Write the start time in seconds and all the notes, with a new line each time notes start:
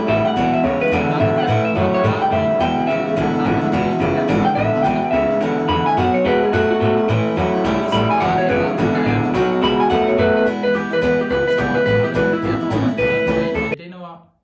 0.01 A3
0.07 A1 A2 E3 G3 A3 C#4 E4 E5
0.25 A3 C#4 E4 F#5, muted upright bass stroke
0.36 B1 E2 B2 E3 G#3 B3 E4
0.53 E3 G#3 B3 E4 E5, muted upright bass stroke
0.64 D2 E2 C#3 E3 G#3 B3 E4 C#5
0.80 E3 G#3 B3 E4 B4, muted upright bass stroke
0.91 E2 B2 D3 E3 G#3 B3 E4
1.08 E3 G#3 B3 E4
1.19 E2 G#2 D3 E3 G#3 B3 E4 E5
1.36 E3 G#3 B3 E4 F#5
1.47 A2 E3 A3 C#4 E4
1.64 A3 C#4 E4 E5, muted upright bass stroke
1.75 F#2 A2 E3 F#3 A3 C#4 E4 C#5
1.93 A3 C#4 E4 C#5
2.03 G#2 A2 E3 G3 A3 C#4 E4
2.21 A3 C#4 E4 G5, muted upright bass stroke
2.31 F#2 A2 E3 G3 A3 C#4 E4 E5
2.49 A3 C#4 E4, muted upright bass stroke
2.60 E2 B2 E3 G#3 B3 E4 G5
2.77 E3 G#3 B3 E4, muted upright bass stroke
2.87 A1 E2 C#3 E3 G#3 B3 E4 E5
3.06 E3 G#3 B3 E4, muted upright bass stroke
3.16 B1 E2 B2 D3 E3 G#3 B3 E4
3.34 E3 G#3 B3 E4, muted upright bass stroke
3.44 G#1 E2 D3 E3 G#3 B3 E4
3.61 E3 G#3 B3 E4
3.72 E1 E2 B2 E3 G#3 B3 E4
3.89 E3 G#3 B3 E4, muted upright bass stroke
3.99 F#1 E2 C#3 E3 G#3 B3 E4
4.17 E3 G#3 B3 E4
4.28 G#1 E2 B2 D3 E3 G#3 B3 E4
4.45 E3 G#3 B3 E4 G5
4.55 A1 E2 D3 E3 G#3 B3 E4 E5
4.73 E3 G#3 B3 E4
4.83 B1 E2 B2 E3 G#3 B3 E4 G5
5.02 G#3 B3 E4, muted upright bass stroke
5.11 C#2 E2 C#3 E3 G#3 B3 E5
5.15 E4
5.30 E3 G#3 B3 E4, muted upright bass stroke
5.40 D2 E2 B2 D3 E3 G#3 B3 E4
5.58 E3 G#3 B3 E4, muted upright bass stroke
5.68 E2 D3 E3 G#3 B3 E4 B5
5.86 E3 G#3 B3 E4 G#5, muted upright bass stroke
5.97 F#2 B2 F#3 B3 D#4 F#4 F#5
6.14 B3 D#4 F#4 C#5
6.25 D#2 B2 F#3 G#3 B3 D#4 F#4 B4
6.42 B3 D#4 F#4 G#4, muted upright bass stroke
6.52 F#2 B2 F#3 A3 B3 D#4 F#4
6.70 B3 D#4 F#4, muted upright bass stroke
6.80 G#2 B2 F#3 A3 B3 D#4 F#4
6.97 B3 D#4 F#4, muted upright bass stroke
7.08 A2 E3 A3 C#4 E4
7.25 A3 C#4 E4
7.36 E2 A2 E3 F#3 A3 C#4 E4
7.54 A3 C#4 E4, muted upright bass stroke
7.64 C#2 A2 E3 G3 A3 C#4 E4
7.81 A3 C#4 E4, muted upright bass stroke
7.92 A1 A2 E3 G3 A3 C#4 E4 B5
8.10 A3 C#4 E4 G#5
8.20 E1 E2 B2 E3 G#3 B3 E4 F#5
8.38 E3 G#3 B3 E4 C#5, muted upright bass stroke
8.49 F#1 E2 C#3 E3 G#3 B3 E4 B4
8.66 E3 G#3 B3 E4 G#4, muted upright bass stroke
8.77 G#1 E2 B2 D3 E3 G#3 B3 E4 F#4
8.95 E3 G#3 B3 E4 G#4, muted upright bass stroke
9.05 A1 E2 D3 E3 G#3 B3 E4
9.23 E3 G#3 B3 E4
9.34 B1 B2 F#3 B3 D#4 F#4
9.51 B3 D#4 F#4, muted upright bass stroke
9.62 C#2 B2 F#3 G#3 B3 D#4 F#4 B5
9.79 B3 D#4 F#4 G#5, muted upright bass stroke
9.90 D#2 B2 F#3 A3 B3 D#4 F#4 F#5
10.08 B3 D#4 F#4 C#5
10.17 F#2 B2 F#3 A3 B3 D#4 F#4 B4
10.35 B3 D#4 F#4 B4, muted upright bass stroke
10.45 E2 B2 E3 G#3 B3 E4
10.63 E3 G#3 B3 E4 B4, muted upright bass stroke
10.73 D#2 E3 G#3 B3 E4 G4
10.90 E3 G#3 B3 E4 B4, muted upright bass stroke
11.01 D2 E2 B2 E3 G#3 B3 E4 B4
11.18 E3 G#3 B3 E4 G4, muted upright bass stroke
11.29 C#2 E3 G#3 B3 E4 B4
11.47 E3 G#3 B3 E4 B4, muted upright bass stroke
11.57 B1 E2 B2 E3 G#3 B3 E4 G4
11.75 E3 G#3 B3 E4 B4, muted upright bass stroke
11.86 A1 E3 G#3 B3 E4 B4
12.04 E3 G#3 B3 E4 G4
12.14 B1 E2 B2 E3 G#3 B3 E4 B4
12.31 E3 G#3 B3 E4, muted upright bass stroke
12.42 G#1 E3 G#3 B3 E4
12.60 E3 G#3 B3 E4
12.70 A1 A2 E3 A3 C#4 E4
12.88 A3 C#4 E4
12.98 B1 E3 A3 C#4 E4 B4
13.16 A3 C#4 E4, muted upright bass stroke
13.26 C#2 A2 E3 A3 C#4 E4
13.43 A3 C#4 E4, muted upright bass stroke
13.54 D2 E3 A3 C#4 E4 A4